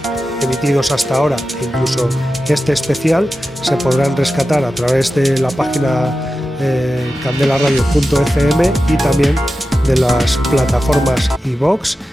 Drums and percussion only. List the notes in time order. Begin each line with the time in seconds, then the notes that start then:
0.04 closed hi-hat, shaker
0.17 shaker
0.41 closed hi-hat, shaker
0.53 closed hi-hat, shaker
0.66 shaker
0.90 closed hi-hat, shaker
1.01 closed hi-hat, shaker
1.14 shaker
1.38 closed hi-hat, shaker
1.49 closed hi-hat, shaker
1.62 shaker
1.87 closed hi-hat, shaker
1.98 closed hi-hat, shaker
2.11 shaker
2.35 closed hi-hat, shaker
2.46 closed hi-hat, shaker
2.59 shaker
2.83 closed hi-hat, shaker
2.95 closed hi-hat, shaker
3.08 shaker
3.32 closed hi-hat, shaker
3.43 closed hi-hat, shaker
3.56 shaker
3.80 closed hi-hat, shaker
3.91 closed hi-hat, shaker
4.04 shaker
4.29 closed hi-hat, shaker
4.40 closed hi-hat, shaker
4.53 shaker
4.77 closed hi-hat, shaker
4.88 closed hi-hat, shaker
5.01 shaker
5.25 closed hi-hat, shaker
5.37 closed hi-hat, shaker
5.50 shaker
5.74 closed hi-hat, shaker
7.43 snare
7.67 snare
7.78 kick, closed hi-hat, crash, tambourine, shaker
7.91 closed hi-hat, tambourine, high conga, shaker
8.03 open hi-hat, tambourine
8.16 closed hi-hat, tambourine, shaker
8.27 kick, snare, closed hi-hat, tambourine, shaker
8.40 closed hi-hat, tambourine, shaker
8.51 open hi-hat, tambourine, high conga
8.64 closed hi-hat, tambourine, shaker
8.75 kick, closed hi-hat, tambourine, shaker
8.88 snare, closed hi-hat, tambourine, shaker
8.99 open hi-hat, tambourine
9.12 closed hi-hat, tambourine, high conga, shaker
9.23 kick, snare, closed hi-hat, tambourine, shaker
9.37 closed hi-hat, tambourine, shaker
9.48 open hi-hat, tambourine
9.61 closed hi-hat, tambourine, shaker
9.72 kick, closed hi-hat, tambourine, shaker
9.85 closed hi-hat, tambourine, high conga, shaker
9.96 open hi-hat, tambourine
10.09 closed hi-hat, tambourine, shaker
10.20 kick, snare, closed hi-hat, tambourine, shaker
10.33 closed hi-hat, tambourine, shaker
10.45 open hi-hat, tambourine, high conga
10.58 closed hi-hat, tambourine, shaker
10.69 kick, closed hi-hat, tambourine, shaker
10.82 closed hi-hat, tambourine, shaker
10.92 open hi-hat, tambourine
11.06 closed hi-hat, tambourine, high conga, shaker
11.17 kick, snare, closed hi-hat, tambourine, shaker
11.30 closed hi-hat, tambourine, shaker